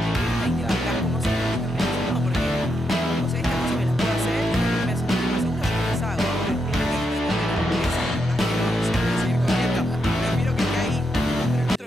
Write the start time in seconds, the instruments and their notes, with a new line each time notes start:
Already playing: fingered electric bass A1, overdriven electric guitar A2 E3 A3, tonewheel organ A3 E4 B4
0.01 snare
0.15 fingered electric bass A#1, overdriven electric guitar A#2 F3 A#3, tonewheel organ E3 B3 F#4, kick, open hi-hat
0.44 fingered electric bass E1, overdriven electric guitar E2 B2
0.69 fingered electric bass B1, overdriven electric guitar B2 F#3 B3, snare, open hi-hat
0.99 fingered electric bass E1, overdriven electric guitar E2 B2
1.25 fingered electric bass A1, overdriven electric guitar A2 E3 A3, kick, open hi-hat
1.54 fingered electric bass E1, overdriven electric guitar E2 B2
1.78 fingered electric bass G1, overdriven electric guitar G2, distorted electric guitar D3 G3, snare, open hi-hat
1.82 overdriven electric guitar D3 G3
2.08 fingered electric bass E1, overdriven electric guitar E2 B2
2.35 fingered electric bass D2, overdriven electric guitar D3 A3 D4, tonewheel organ E4, kick, open hi-hat
2.62 fingered electric bass E1, overdriven electric guitar E2 B2
2.89 fingered electric bass E2, overdriven electric guitar E3 B3 E4, snare, open hi-hat
3.17 fingered electric bass E1, overdriven electric guitar E2 B2
3.44 fingered electric bass E1, overdriven electric guitar E2 B2 E3, kick, open hi-hat
3.73 fingered electric bass E1, overdriven electric guitar E2 B2
3.99 fingered electric bass A1, overdriven electric guitar A2 E3 A3, tonewheel organ A3 B4, snare, open hi-hat
4.41 snare
4.54 fingered electric bass A#1, overdriven electric guitar A#2 F3 A#3, tonewheel organ F#5, kick, open hi-hat
4.82 fingered electric bass E1, overdriven electric guitar E2 B2
5.08 fingered electric bass B1, overdriven electric guitar B2 F#3 B3, snare, open hi-hat
5.36 fingered electric bass E1, overdriven electric guitar E2 B2
5.63 fingered electric bass A1, overdriven electric guitar A2 E3 A3, kick, open hi-hat
5.91 fingered electric bass E1, overdriven electric guitar E2 B2
6.19 fingered electric bass G1, overdriven electric guitar G2 D3 G3, snare, open hi-hat
6.47 fingered electric bass E1, overdriven electric guitar E2 B2
6.73 fingered electric bass D2, overdriven electric guitar D3 A3 D4, tonewheel organ D4 A4 E5, kick, open hi-hat
7.28 fingered electric bass A1, overdriven electric guitar A2 E3 A3, tonewheel organ E4 B4 F#5, snare
7.56 fingered electric bass E1, overdriven electric guitar E2 B2 E3, mid tom
7.71 snare
7.84 fingered electric bass E1, overdriven electric guitar E2 B2 E3, tonewheel organ E4 B4 F#5, kick, crash
8.12 fingered electric bass E1, overdriven electric guitar E2 B2
8.39 fingered electric bass A1, overdriven electric guitar A2 E3 A3, tonewheel organ A3, snare, open hi-hat
8.81 snare
8.94 fingered electric bass A#1, overdriven electric guitar A#2 F3 A#3, tonewheel organ E3 B3 F#4, kick, open hi-hat
9.22 fingered electric bass E1, overdriven electric guitar E2 B2
9.48 fingered electric bass B1, overdriven electric guitar B2 F#3 B3, snare, open hi-hat
9.76 fingered electric bass E1, overdriven electric guitar E2 B2
10.04 fingered electric bass A1, overdriven electric guitar A2 E3 A3, kick, open hi-hat
10.32 fingered electric bass E1, overdriven electric guitar E2 B2
10.58 fingered electric bass G1, overdriven electric guitar G2 D3 G3, snare, open hi-hat
10.87 fingered electric bass E1, overdriven electric guitar E2 B2
11.14 fingered electric bass D2, overdriven electric guitar D3 A3 D4, kick, open hi-hat
11.41 fingered electric bass E1, overdriven electric guitar E2 B2
11.68 fingered electric bass E2, overdriven electric guitar E3 B3 E4, snare, open hi-hat